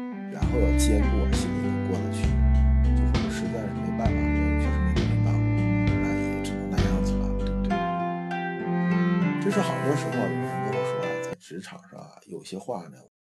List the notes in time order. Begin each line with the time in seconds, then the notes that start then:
Already playing: B3
0.12 G3
0.41 C2 C3 D4 E4, kick, closed hi-hat
0.73 closed hi-hat
1.02 G3 C4 G4, closed hi-hat
1.32 G2 B3 G4, kick, snare, closed hi-hat
1.63 G2 G4, closed hi-hat
1.93 A3 E4, closed hi-hat
2.23 C2 C3, kick, closed hi-hat
2.54 closed hi-hat
2.84 A3 B3 E4, closed hi-hat
3.14 E2 A3 G4, kick, snare, closed hi-hat
3.44 C3 E4, closed hi-hat
3.75 A3 C4, closed hi-hat
4.05 D2 D3 F#3 D4 F#4 A4, kick, closed hi-hat
4.35 closed hi-hat
4.65 F#3 C4 F#4, closed hi-hat
4.96 A1 D3 D4, kick, snare, closed hi-hat
5.26 E3, closed hi-hat
5.57 F#3, closed hi-hat
5.87 G1 G2 G3 C4 D4 G4, kick, closed hi-hat
6.17 closed hi-hat
6.47 G3 D4, closed hi-hat
6.78 G1 G2 G3 B3 D4 B4, kick, snare, closed hi-hat
7.08 closed hi-hat
7.39 G3 D4, closed hi-hat
7.69 F3 C4 F4 G4
8.00 F4
8.31 G4
8.59 A3
8.64 F3
8.90 G3 A4
9.20 D3 F3 D4
9.50 C3 E3 E4
9.81 C4
10.12 B2 G4
10.42 C3, muted steel-string acoustic guitar stroke
10.72 A4 B4
11.03 D4 E4